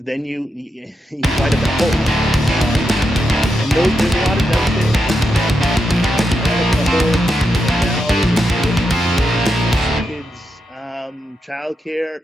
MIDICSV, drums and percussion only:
0, 0, Header, 1, 2, 480
1, 0, Start_track
1, 0, Key_signature, -1, "minor"
1, 0, Tempo, 547945
1, 1092, Time_signature, 4, 2, 24, 8
1, 10530, End_track
2, 0, Start_track
2, 0, Title_t, "Drums"
2, 1091, Note_on_c, 9, 36, 104
2, 1092, Note_on_c, 9, 49, 78
2, 1179, Note_off_c, 9, 36, 0
2, 1179, Note_off_c, 9, 49, 0
2, 1210, Note_on_c, 9, 36, 89
2, 1297, Note_off_c, 9, 36, 0
2, 1330, Note_on_c, 9, 36, 86
2, 1331, Note_on_c, 9, 49, 59
2, 1418, Note_off_c, 9, 36, 0
2, 1418, Note_off_c, 9, 49, 0
2, 1448, Note_on_c, 9, 36, 86
2, 1536, Note_off_c, 9, 36, 0
2, 1563, Note_on_c, 9, 49, 82
2, 1573, Note_on_c, 9, 38, 104
2, 1651, Note_off_c, 9, 49, 0
2, 1661, Note_off_c, 9, 38, 0
2, 1688, Note_on_c, 9, 36, 86
2, 1776, Note_off_c, 9, 36, 0
2, 1808, Note_on_c, 9, 36, 78
2, 1808, Note_on_c, 9, 49, 61
2, 1895, Note_off_c, 9, 49, 0
2, 1896, Note_off_c, 9, 36, 0
2, 2049, Note_on_c, 9, 36, 96
2, 2049, Note_on_c, 9, 49, 85
2, 2137, Note_off_c, 9, 36, 0
2, 2137, Note_off_c, 9, 49, 0
2, 2169, Note_on_c, 9, 36, 81
2, 2257, Note_off_c, 9, 36, 0
2, 2289, Note_on_c, 9, 36, 83
2, 2291, Note_on_c, 9, 49, 67
2, 2377, Note_off_c, 9, 36, 0
2, 2379, Note_off_c, 9, 49, 0
2, 2410, Note_on_c, 9, 36, 85
2, 2497, Note_off_c, 9, 36, 0
2, 2528, Note_on_c, 9, 49, 75
2, 2538, Note_on_c, 9, 38, 110
2, 2616, Note_off_c, 9, 49, 0
2, 2625, Note_off_c, 9, 38, 0
2, 2648, Note_on_c, 9, 36, 87
2, 2735, Note_off_c, 9, 36, 0
2, 2768, Note_on_c, 9, 36, 85
2, 2772, Note_on_c, 9, 49, 64
2, 2856, Note_off_c, 9, 36, 0
2, 2859, Note_off_c, 9, 49, 0
2, 2889, Note_on_c, 9, 36, 86
2, 2977, Note_off_c, 9, 36, 0
2, 3008, Note_on_c, 9, 36, 94
2, 3008, Note_on_c, 9, 49, 84
2, 3095, Note_off_c, 9, 49, 0
2, 3096, Note_off_c, 9, 36, 0
2, 3250, Note_on_c, 9, 36, 107
2, 3254, Note_on_c, 9, 49, 57
2, 3338, Note_off_c, 9, 36, 0
2, 3342, Note_off_c, 9, 49, 0
2, 3371, Note_on_c, 9, 36, 87
2, 3459, Note_off_c, 9, 36, 0
2, 3490, Note_on_c, 9, 49, 72
2, 3500, Note_on_c, 9, 38, 108
2, 3578, Note_off_c, 9, 49, 0
2, 3588, Note_off_c, 9, 38, 0
2, 3611, Note_on_c, 9, 36, 107
2, 3698, Note_off_c, 9, 36, 0
2, 3731, Note_on_c, 9, 36, 82
2, 3734, Note_on_c, 9, 49, 54
2, 3819, Note_off_c, 9, 36, 0
2, 3822, Note_off_c, 9, 49, 0
2, 3852, Note_on_c, 9, 36, 85
2, 3940, Note_off_c, 9, 36, 0
2, 3971, Note_on_c, 9, 36, 94
2, 3972, Note_on_c, 9, 49, 77
2, 4059, Note_off_c, 9, 36, 0
2, 4060, Note_off_c, 9, 49, 0
2, 4091, Note_on_c, 9, 36, 95
2, 4178, Note_off_c, 9, 36, 0
2, 4215, Note_on_c, 9, 49, 60
2, 4303, Note_off_c, 9, 49, 0
2, 4333, Note_on_c, 9, 36, 108
2, 4421, Note_off_c, 9, 36, 0
2, 4456, Note_on_c, 9, 49, 77
2, 4465, Note_on_c, 9, 38, 112
2, 4543, Note_off_c, 9, 49, 0
2, 4553, Note_off_c, 9, 38, 0
2, 4575, Note_on_c, 9, 36, 90
2, 4663, Note_off_c, 9, 36, 0
2, 4695, Note_on_c, 9, 36, 87
2, 4701, Note_on_c, 9, 49, 62
2, 4783, Note_off_c, 9, 36, 0
2, 4788, Note_off_c, 9, 49, 0
2, 4815, Note_on_c, 9, 36, 87
2, 4903, Note_off_c, 9, 36, 0
2, 4935, Note_on_c, 9, 36, 87
2, 4941, Note_on_c, 9, 49, 73
2, 5023, Note_off_c, 9, 36, 0
2, 5028, Note_off_c, 9, 49, 0
2, 5054, Note_on_c, 9, 36, 91
2, 5141, Note_off_c, 9, 36, 0
2, 5173, Note_on_c, 9, 36, 80
2, 5175, Note_on_c, 9, 49, 57
2, 5261, Note_off_c, 9, 36, 0
2, 5262, Note_off_c, 9, 49, 0
2, 5293, Note_on_c, 9, 36, 88
2, 5381, Note_off_c, 9, 36, 0
2, 5413, Note_on_c, 9, 49, 74
2, 5422, Note_on_c, 9, 38, 105
2, 5500, Note_off_c, 9, 49, 0
2, 5510, Note_off_c, 9, 38, 0
2, 5533, Note_on_c, 9, 36, 92
2, 5620, Note_off_c, 9, 36, 0
2, 5653, Note_on_c, 9, 36, 82
2, 5653, Note_on_c, 9, 49, 65
2, 5741, Note_off_c, 9, 36, 0
2, 5741, Note_off_c, 9, 49, 0
2, 5893, Note_on_c, 9, 36, 89
2, 5896, Note_on_c, 9, 49, 81
2, 5981, Note_off_c, 9, 36, 0
2, 5983, Note_off_c, 9, 49, 0
2, 6012, Note_on_c, 9, 36, 87
2, 6100, Note_off_c, 9, 36, 0
2, 6133, Note_on_c, 9, 36, 92
2, 6136, Note_on_c, 9, 49, 66
2, 6220, Note_off_c, 9, 36, 0
2, 6224, Note_off_c, 9, 49, 0
2, 6253, Note_on_c, 9, 36, 78
2, 6340, Note_off_c, 9, 36, 0
2, 6375, Note_on_c, 9, 49, 76
2, 6385, Note_on_c, 9, 38, 113
2, 6463, Note_off_c, 9, 49, 0
2, 6472, Note_off_c, 9, 38, 0
2, 6492, Note_on_c, 9, 36, 90
2, 6580, Note_off_c, 9, 36, 0
2, 6612, Note_on_c, 9, 36, 88
2, 6617, Note_on_c, 9, 49, 67
2, 6699, Note_off_c, 9, 36, 0
2, 6704, Note_off_c, 9, 49, 0
2, 6731, Note_on_c, 9, 36, 92
2, 6819, Note_off_c, 9, 36, 0
2, 6850, Note_on_c, 9, 36, 97
2, 6854, Note_on_c, 9, 49, 84
2, 6938, Note_off_c, 9, 36, 0
2, 6942, Note_off_c, 9, 49, 0
2, 7090, Note_on_c, 9, 36, 106
2, 7091, Note_on_c, 9, 49, 60
2, 7178, Note_off_c, 9, 36, 0
2, 7179, Note_off_c, 9, 49, 0
2, 7208, Note_on_c, 9, 36, 78
2, 7296, Note_off_c, 9, 36, 0
2, 7325, Note_on_c, 9, 49, 74
2, 7334, Note_on_c, 9, 38, 105
2, 7412, Note_off_c, 9, 49, 0
2, 7422, Note_off_c, 9, 38, 0
2, 7445, Note_on_c, 9, 36, 103
2, 7532, Note_off_c, 9, 36, 0
2, 7563, Note_on_c, 9, 49, 56
2, 7565, Note_on_c, 9, 36, 81
2, 7650, Note_off_c, 9, 49, 0
2, 7652, Note_off_c, 9, 36, 0
2, 7684, Note_on_c, 9, 36, 87
2, 7772, Note_off_c, 9, 36, 0
2, 7800, Note_on_c, 9, 49, 82
2, 7804, Note_on_c, 9, 36, 93
2, 7887, Note_off_c, 9, 49, 0
2, 7891, Note_off_c, 9, 36, 0
2, 8040, Note_on_c, 9, 49, 60
2, 8043, Note_on_c, 9, 36, 107
2, 8127, Note_off_c, 9, 49, 0
2, 8131, Note_off_c, 9, 36, 0
2, 8282, Note_on_c, 9, 49, 70
2, 8291, Note_on_c, 9, 38, 108
2, 8369, Note_off_c, 9, 49, 0
2, 8379, Note_off_c, 9, 38, 0
2, 8522, Note_on_c, 9, 36, 106
2, 8522, Note_on_c, 9, 57, 91
2, 8609, Note_off_c, 9, 57, 0
2, 8610, Note_off_c, 9, 36, 0
2, 10530, End_track
0, 0, End_of_file